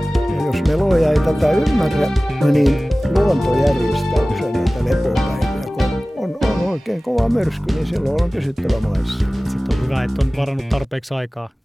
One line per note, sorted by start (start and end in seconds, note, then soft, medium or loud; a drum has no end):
0.00 0.11 G1 medium
0.00 0.18 A#4 loud
0.00 0.87 A#4 medium
0.00 0.87 A#5 loud
0.00 muted clean electric guitar stroke medium
0.00 closed hi-hat medium
0.15 0.41 F4 medium
0.15 0.28 F4 medium
0.15 0.28 A#4 medium
0.15 0.27 D5 medium
0.15 kick loud
0.15 closed hi-hat medium
0.15 cowbell medium
0.28 0.38 G2 medium
0.28 muted clean electric guitar stroke soft
0.28 closed hi-hat soft
0.40 0.88 G4 loud
0.40 muted clean electric guitar stroke soft
0.40 closed hi-hat medium
0.53 0.63 F2 loud
0.53 0.64 F4 medium
0.53 0.64 A#4 medium
0.53 0.64 D5 medium
0.53 closed hi-hat soft
0.66 kick loud
0.66 snare loud
0.66 cowbell medium
0.78 0.88 G1 medium
0.78 muted clean electric guitar stroke soft
0.78 closed hi-hat soft
0.90 1.04 A#1 medium
0.90 1.04 F4 loud
0.90 1.61 G4 medium
0.90 1.03 A#4 loud
0.90 1.02 D5 loud
0.90 kick medium
0.90 open hi-hat medium
1.03 1.14 B1 medium
1.03 muted clean electric guitar stroke soft
1.03 closed hi-hat soft
1.15 1.36 C2 loud
1.15 1.49 A#3 medium
1.15 1.49 D4 medium
1.15 1.39 D#4 medium
1.15 1.50 D#4 medium
1.15 2.88 G4 loud
1.15 1.39 A#4 medium
1.15 1.39 D5 medium
1.15 2.88 G5 loud
1.15 kick loud
1.15 closed hi-hat medium
1.15 cowbell loud
1.28 closed hi-hat soft
1.40 1.61 C2 medium
1.40 muted clean electric guitar stroke soft
1.40 closed hi-hat medium
1.53 1.64 D#4 soft
1.53 1.64 A#4 medium
1.53 1.64 D5 medium
1.53 closed hi-hat soft
1.66 1.87 D2 medium
1.66 muted clean electric guitar stroke soft
1.66 kick loud
1.66 snare loud
1.66 cowbell medium
1.78 1.89 D#4 medium
1.78 1.89 A#4 medium
1.78 1.89 D5 medium
1.78 closed hi-hat soft
1.90 2.12 C2 medium
1.90 2.04 D#4 medium
1.90 2.03 A#4 medium
1.90 2.02 D5 medium
1.90 closed hi-hat medium
2.03 muted clean electric guitar stroke soft
2.03 closed hi-hat soft
2.16 kick loud
2.16 closed hi-hat medium
2.16 cowbell medium
2.28 2.39 C3 loud
2.28 muted clean electric guitar stroke soft
2.28 closed hi-hat soft
2.41 2.54 D#4 medium
2.41 2.53 A#4 medium
2.41 2.65 C5 loud
2.41 2.52 D5 medium
2.41 closed hi-hat medium
2.54 2.64 A#2 loud
2.54 muted clean electric guitar stroke soft
2.54 closed hi-hat soft
2.66 2.87 C3 loud
2.66 2.79 D#4 medium
2.66 2.89 A#4 medium
2.66 2.78 A#4 medium
2.66 2.77 D5 medium
2.66 kick loud
2.66 snare loud
2.66 cowbell medium
2.79 muted clean electric guitar stroke soft
2.79 closed hi-hat soft
2.90 3.14 C5 medium
2.90 muted clean electric guitar stroke soft
2.90 kick medium
2.90 open hi-hat medium
3.03 3.14 C2 medium
3.03 3.14 D#4 medium
3.03 3.14 A#4 medium
3.03 3.14 D5 medium
3.03 closed hi-hat soft
3.15 3.37 G1 loud
3.15 3.49 A3 medium
3.15 3.50 A#3 medium
3.15 3.39 F4 medium
3.15 3.38 F4 medium
3.15 4.89 A4 loud
3.15 3.42 A#4 loud
3.15 3.39 A#4 loud
3.15 3.40 D5 medium
3.15 4.89 A5 loud
3.15 kick loud
3.15 closed hi-hat medium
3.15 cowbell medium
3.29 snare soft
3.29 closed hi-hat soft
3.39 3.62 G1 medium
3.39 4.16 F4 medium
3.39 closed hi-hat medium
3.53 3.65 F4 medium
3.53 3.64 A#4 medium
3.53 3.64 D5 medium
3.53 closed hi-hat soft
3.67 3.87 A#1 loud
3.67 kick loud
3.67 snare loud
3.67 cowbell medium
3.79 3.90 F4 medium
3.79 3.90 A#4 medium
3.79 3.89 F5 medium
3.79 closed hi-hat soft
3.91 4.12 G1 medium
3.91 4.05 F4 medium
3.91 4.04 A#4 medium
3.91 4.03 D5 medium
3.91 closed hi-hat medium
4.04 muted clean electric guitar stroke soft
4.04 closed hi-hat soft
4.15 4.39 A3 soft
4.15 4.39 A#3 soft
4.15 4.30 F4 loud
4.15 4.39 F4 medium
4.15 4.39 G4 medium
4.15 4.28 A#4 medium
4.15 4.28 D5 medium
4.15 kick loud
4.15 closed hi-hat medium
4.15 cowbell medium
4.29 4.40 G2 loud
4.29 muted clean electric guitar stroke soft
4.29 closed hi-hat soft
4.40 4.67 F4 medium
4.40 muted clean electric guitar stroke soft
4.40 closed hi-hat medium
4.54 4.65 F2 medium
4.54 4.65 F4 medium
4.54 4.65 A#4 medium
4.54 4.65 D5 medium
4.54 closed hi-hat soft
4.65 4.77 G4 medium
4.65 kick loud
4.65 snare loud
4.65 cowbell medium
4.79 4.90 G1 medium
4.79 muted clean electric guitar stroke soft
4.79 closed hi-hat soft
4.90 5.05 A#1 medium
4.90 5.05 F4 medium
4.90 5.03 A#4 medium
4.90 5.43 C5 loud
4.90 5.02 D5 medium
4.90 kick medium
4.90 open hi-hat medium
5.04 5.15 B1 medium
5.04 muted clean electric guitar stroke soft
5.04 closed hi-hat soft
5.16 5.34 C2 loud
5.16 5.89 D#3 medium
5.16 5.89 A#3 medium
5.16 5.89 D4 medium
5.16 5.34 D#4 medium
5.16 5.34 G4 loud
5.16 5.34 A#4 loud
5.16 5.35 D5 loud
5.16 5.34 G5 loud
5.16 kick loud
5.16 snare loud
5.16 crash medium
5.41 5.60 C2 loud
5.41 5.60 D#4 loud
5.41 5.59 G4 medium
5.41 5.59 A#4 loud
5.41 5.65 D5 medium
5.41 5.59 D5 loud
5.41 5.59 G5 medium
5.41 kick loud
5.41 snare loud
5.66 5.90 G4 loud
5.79 5.97 C2 medium
5.79 5.97 D#4 medium
5.79 5.97 G4 loud
5.79 5.97 A#4 medium
5.79 5.97 D5 medium
5.79 5.97 G5 medium
5.79 kick loud
5.79 snare loud
5.92 6.16 A#4 medium
6.17 6.41 D5 loud
6.41 6.60 C2 loud
6.41 6.65 D#3 medium
6.41 6.65 A#3 soft
6.41 6.66 D4 medium
6.41 6.59 D#4 loud
6.41 6.60 G4 loud
6.41 6.60 A#4 loud
6.41 6.60 D5 loud
6.41 6.60 G5 medium
6.41 kick loud
6.41 snare loud
6.41 crash medium
7.18 7.39 G1 loud
7.18 kick medium
7.18 closed hi-hat medium
7.18 cowbell medium
7.31 closed hi-hat soft
7.43 7.64 G1 medium
7.43 closed hi-hat medium
7.56 closed hi-hat soft
7.69 7.89 A#1 medium
7.69 kick loud
7.69 snare medium
7.69 cowbell medium
7.81 closed hi-hat soft
7.93 8.15 G1 medium
7.93 closed hi-hat soft
8.06 closed hi-hat soft
8.18 kick loud
8.18 closed hi-hat medium
8.18 cowbell medium
8.31 8.43 G2 medium
8.31 closed hi-hat soft
8.44 closed hi-hat soft
8.56 8.68 F2 medium
8.56 closed hi-hat soft
8.69 kick loud
8.69 snare medium
8.69 cowbell medium
8.82 8.93 G1 medium
8.82 closed hi-hat soft
8.95 9.08 A#1 medium
8.95 kick medium
8.95 open hi-hat soft
9.07 9.18 B1 medium
9.07 closed hi-hat soft
9.20 9.41 C2 loud
9.20 kick loud
9.20 closed hi-hat medium
9.20 cowbell medium
9.33 snare soft
9.33 closed hi-hat soft
9.45 9.71 C2 medium
9.45 closed hi-hat medium
9.58 closed hi-hat soft
9.71 9.91 D2 medium
9.71 kick medium
9.71 snare loud
9.71 cowbell medium
9.83 closed hi-hat soft
9.95 10.16 C2 medium
9.95 closed hi-hat medium
10.09 closed hi-hat soft
10.21 kick loud
10.21 closed hi-hat medium
10.21 cowbell medium
10.33 10.44 C3 medium
10.33 closed hi-hat soft
10.46 closed hi-hat medium
10.59 10.69 A#2 medium
10.59 closed hi-hat soft
10.71 kick loud
10.71 snare loud
10.71 cowbell medium